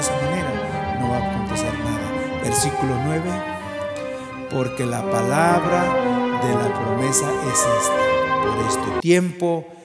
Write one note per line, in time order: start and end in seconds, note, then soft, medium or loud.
0.04 0.11 D#2 medium
0.04 0.54 C4 medium
0.04 0.53 C5 loud
0.04 0.10 G5 medium
0.20 0.27 D#2 medium
0.20 0.28 D#2 medium
0.20 0.28 G5 medium
0.37 0.44 D#2 medium
0.37 0.44 G5 medium
0.53 0.60 D#2 medium
0.53 0.70 G#3 medium
0.53 0.60 G#4 medium
0.53 0.60 G5 medium
0.69 0.76 D#2 medium
0.69 1.01 G3 medium
0.69 1.01 G4 medium
0.69 0.76 G5 medium
0.85 0.92 D#2 medium
0.85 0.92 G5 medium
1.01 1.07 D2 medium
1.01 1.08 D2 medium
1.01 1.48 G3 medium
1.01 1.48 G4 medium
1.01 1.08 B5 medium
1.16 1.23 D2 medium
1.16 1.24 D2 medium
1.16 1.23 B5 medium
1.32 1.40 D2 medium
1.32 1.39 B5 medium
1.49 1.55 D2 medium
1.49 1.65 D#4 medium
1.49 1.65 D#5 loud
1.49 1.55 B5 medium
1.64 1.71 D2 medium
1.64 1.72 D2 medium
1.64 1.98 D4 medium
1.64 1.98 D5 medium
1.64 1.70 B5 medium
1.81 1.88 D2 medium
1.81 1.89 D2 medium
1.81 1.88 B5 medium
1.98 2.04 D#2 medium
1.98 2.05 D#2 medium
1.98 2.47 C4 medium
1.98 2.47 C5 medium
1.98 2.05 C6 medium
2.13 2.20 D#2 medium
2.13 2.21 D#2 medium
2.13 2.20 C6 medium
2.30 2.36 D#2 medium
2.30 2.37 D#2 medium
2.30 2.37 C6 medium
2.46 2.53 D#2 medium
2.46 2.62 G#4 medium
2.46 2.63 G#5 medium
2.46 2.52 C6 medium
2.62 2.69 D#2 medium
2.62 2.95 G4 medium
2.62 2.95 G5 medium
2.62 2.69 C6 medium
2.79 2.85 D#2 medium
2.79 2.86 C6 soft
2.94 3.01 F1 medium
2.94 3.02 F2 medium
2.94 3.27 F4 medium
2.94 3.28 F5 medium
2.94 3.03 C6 soft
3.11 3.18 F1 medium
3.11 3.18 F2 medium
3.11 3.19 C6 soft
3.26 3.33 F#1 soft
3.26 3.34 F#2 medium
3.26 3.60 D#4 medium
3.26 3.60 D#5 medium
3.26 3.34 A5 soft
3.44 3.51 F#1 soft
3.44 3.51 F#2 soft
3.44 3.51 A5 soft
3.60 3.68 G1 soft
3.60 3.68 G2 soft
3.60 3.95 D4 medium
3.60 3.95 D5 medium
3.60 3.67 B5 soft
3.79 3.86 G1 soft
3.79 3.86 G2 soft
3.79 3.86 B5 soft
3.95 4.03 C2 soft
3.95 4.02 C3 soft
3.95 4.81 C4 soft
3.95 4.81 C5 medium
3.95 4.02 D#6 soft
4.13 4.21 C2 soft
4.13 4.20 C3 soft
4.13 4.22 D#6 soft
4.31 4.38 C2 soft
4.31 4.38 C3 soft
4.31 4.38 D#6 soft
4.48 4.55 C2 soft
4.48 4.55 C3 soft
4.48 4.66 F6 soft
4.65 4.72 C2 soft
4.65 4.72 C3 soft
4.65 4.83 D#6 soft
4.82 4.89 C2 soft
4.82 4.89 C3 soft
4.82 5.01 D6 soft
4.98 5.45 G1 medium
4.98 5.45 G2 medium
4.98 5.45 G3 medium
4.98 5.50 G3 medium
4.98 5.62 D#4 medium
4.98 5.45 G4 medium
4.98 5.46 G4 medium
5.48 5.65 D#2 medium
5.48 5.65 D#3 medium
5.48 5.65 D#4 medium
5.48 5.67 D#4 medium
5.48 5.66 D#4 medium
5.48 5.65 D#5 medium
5.48 5.66 D#5 medium
5.64 5.98 C2 medium
5.64 5.98 C3 medium
5.64 5.98 C4 medium
5.64 6.00 C4 medium
5.64 5.98 C4 medium
5.64 5.98 F4 medium
5.64 5.98 C5 medium
5.64 5.99 C5 medium
5.97 6.46 B1 medium
5.97 6.47 B2 medium
5.97 6.46 B3 medium
5.97 6.48 B3 medium
5.97 6.47 B3 medium
5.97 6.31 G4 medium
5.97 6.46 B4 medium
5.97 6.48 B4 medium
5.97 6.47 B4 medium
6.32 6.64 B3 medium
6.46 6.54 G#1 medium
6.46 6.55 G#2 medium
6.46 6.65 G#3 medium
6.46 6.64 G#3 medium
6.46 6.63 G#3 medium
6.46 6.64 G#4 medium
6.63 6.96 G1 medium
6.63 6.97 G2 medium
6.63 6.96 G3 medium
6.63 6.97 G3 medium
6.63 6.98 G3 medium
6.63 6.97 D4 medium
6.63 6.96 G4 medium
6.97 7.03 C2 medium
6.97 7.04 C2 medium
6.97 8.86 D#3 medium
6.97 8.87 D#3 medium
6.97 8.87 C4 medium
6.97 7.61 D#4 medium
6.97 7.45 G4 medium
6.97 8.87 G4 medium
6.97 7.13 C6 medium
6.97 8.87 C6 medium
7.12 7.19 C2 soft
7.12 7.21 C2 medium
7.12 7.21 C6 soft
7.28 7.35 C2 soft
7.28 7.37 C2 medium
7.28 7.36 G5 medium
7.46 7.52 C2 medium
7.46 7.53 C2 medium
7.46 7.63 D#5 medium
7.46 7.62 C6 medium
7.62 7.69 C2 soft
7.62 7.95 F4 medium
7.62 7.94 D5 medium
7.62 7.70 C6 medium
7.78 7.85 C2 medium
7.78 7.87 G5 medium
7.94 8.00 D#2 medium
7.94 8.26 D#4 medium
7.94 8.41 C5 medium
7.94 8.10 C6 medium
8.10 8.17 D#2 medium
8.10 8.18 C6 medium
8.26 8.33 D#2 medium
8.26 8.58 G4 medium
8.26 8.34 G5 medium
8.41 8.48 D#2 medium
8.41 8.58 G#4 medium
8.41 8.58 C6 medium
8.57 8.64 D#2 medium
8.57 9.00 D#4 medium
8.57 8.91 G4 medium
8.57 8.66 C6 medium
8.74 8.80 D#2 medium
8.74 8.82 G5 medium
8.90 8.96 D#2 medium
8.90 9.00 D#3 medium
8.90 9.00 C4 medium
8.90 9.00 F#4 loud
8.90 9.00 F#4 medium
8.90 9.00 C6 medium
8.90 8.98 C6 medium